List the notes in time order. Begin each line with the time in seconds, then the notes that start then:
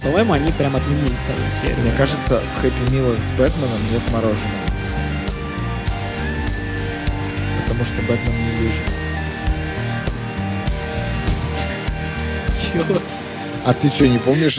Already playing: C3 G3 C4 D#4 G4 C5 G5 A5
0.17 G2 D#4, ride
0.27 G5
0.47 G2 C4 D#5, kick, snare, ride
0.77 D#2 C4, ride
1.05 C2 C3 G3 C4 D#4 G4 F5, kick, ride
1.37 G1 D#4 G5, ride
1.66 C2 C4, kick, snare, ride
1.96 G3 C4 D#4 G4, ride
2.00 C3 D5
2.26 C2 G4 D#5, kick, ride
2.42 snare
2.56 C2 D#4, ride
2.87 C2, kick, snare, ride
3.16 F#1 C4, ride
3.46 G1 G2 D3 F3 G3 A#3 D4 F4 G4 A#4, kick, crash
3.78 G1 A#3, ride
4.07 G1 F3, kick, snare, ride
4.35 D3 G3 A#3 D4 G4, ride
4.40 G2 F5
4.68 G1 G4 G5, kick, ride
4.84 snare
4.96 D2 D4, ride
5.10 F5
5.28 D2 F3 D5, kick, snare, ride
5.57 A#1 A#3, ride
5.85 G1 G2 D3 F3 G3 A#3 D4 G4 A5, kick, ride
5.91 F5
6.17 D2 A#3 A5, ride
6.47 G1 F3, kick, snare, ride
6.75 D3 G3 A#3 D4 G4 G5, ride
6.79 G2
7.07 G1 G4 F5, kick, ride
7.23 snare
7.37 G1 D4 G5, ride
7.67 G1 F3, kick, snare, ride
7.97 G2 A#3 C6, ride
8.24 D#2 D#3 G3 A#3 D#4 G4 D5, kick, ride
8.29 G5
8.56 D#2, ride
8.87 D#2 A#3 A#5, kick, snare, ride
9.16 G3 A#3 D#4 G4 A5, ride
9.20 D#3
9.46 D#2 G4 G5, kick, ride
9.77 A#2, ride
10.07 A#2 A#3, kick, snare, ride
10.37 G2 A#3, ride
10.67 D#2 D#3 G3 A#3 D#4 G4, kick, ride
10.97 A#1, ride
11.27 D#2 A#3, kick, snare, ride
11.56 G3 A#3 D#4 G4 F5, ride
11.60 D#3
11.88 D#2 G4 G5, kick, ride
12.04 snare
12.16 D#2, ride
12.47 D#2 A#3 G5, kick, snare
12.63 snare
12.76 D#3 A#3, snare
12.94 snare
13.07 G2 D3 G3 A#3 D4 F4 G4 A#4 G5
13.98 G2 D3 G3 A#3 D4 G4 D#5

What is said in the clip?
по-моему, они прям отменили целую серию. Мне тогда. кажется, в Хэппи Милах с Бэтменом нет мороженого. Потому что Бэтмен не лежит. Чё? А ты что, не помнишь